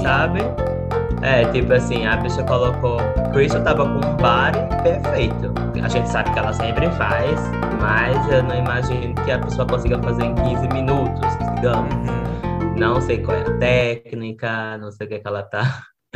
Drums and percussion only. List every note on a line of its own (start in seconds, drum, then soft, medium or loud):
0.06 calabash thump medium
0.14 calabash click medium
0.23 calabash click soft
0.32 calabash click soft
0.40 calabash click medium
0.57 calabash thump medium
0.67 calabash click medium
0.91 calabash click medium
1.09 calabash thump medium
1.18 calabash click soft
1.44 calabash click medium
1.61 calabash thump medium
1.70 calabash click soft
1.96 calabash click medium
2.04 calabash click soft
2.13 calabash thump medium
2.21 calabash click soft
2.48 calabash click medium
2.65 calabash thump medium
2.74 calabash click soft
2.99 calabash click medium
3.08 calabash click soft
3.16 calabash thump medium
3.25 calabash click medium
3.50 calabash click medium
3.68 calabash thump medium
3.77 calabash click soft
4.03 calabash click medium
4.19 calabash thump medium
4.27 calabash click medium
4.46 calabash click soft
4.54 calabash click medium
4.70 calabash thump medium
4.79 calabash click medium
5.04 calabash click medium
5.22 calabash thump medium
5.31 calabash click medium
5.57 calabash click medium
5.74 calabash thump medium
5.83 calabash click soft
6.17 calabash click soft
6.25 calabash thump medium
6.34 calabash click soft
6.60 calabash click medium
6.77 calabash thump medium
6.86 calabash click soft
7.12 calabash click medium
7.29 calabash thump medium
7.38 calabash click soft
7.63 calabash click medium
7.80 calabash thump medium
7.88 calabash click soft
8.14 calabash click medium
8.23 calabash click soft
8.32 calabash thump medium
8.40 calabash click soft
8.49 calabash click soft
8.57 calabash click soft
8.66 calabash click medium
8.83 calabash thump medium
8.92 calabash click soft
9.17 calabash click medium
9.34 calabash thump medium
9.43 calabash click soft
9.69 calabash click medium
9.86 calabash thump medium
9.95 calabash click medium
10.21 calabash click medium
10.30 calabash click soft
10.38 calabash thump medium
10.38 calabash click soft
10.46 calabash click medium
10.55 calabash click soft
10.63 calabash click soft
10.71 calabash click medium
10.88 calabash thump medium
10.97 calabash click medium
11.15 calabash click soft
11.23 calabash click medium
11.32 calabash click soft
11.40 calabash thump medium
11.48 calabash click soft
11.57 calabash click soft
11.74 calabash click medium
11.91 calabash thump soft
12.08 calabash click soft
12.25 calabash click soft